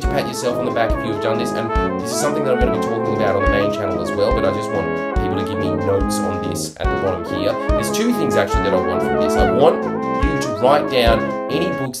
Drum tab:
SD |-oo-o-o-|--o-o-o-|--o-o---|-oo-ooo-|
BD |o-------|o-------|o-------|o-------|

SD |-oo-o-o-|-oo-o-o-|--o-o-o-|-oooo-o-|
BD |o-------|o-------|o-------|o-------|

SD |-oo-o-o-|-oo-o-o-|-oo-o-o-|--o-o-oo|
BD |o-------|o-------|o-------|o-------|

SD |-oo-o-o-|-oo-o-o-|
BD |o-------|o-------|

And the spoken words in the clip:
to pat yourself on the back if you have done this. And this is something that I'm going to be talking about on the main channel as well. But I just want people to give me notes on this at the bottom here. There's two things actually that I want from this. I want you to write down any books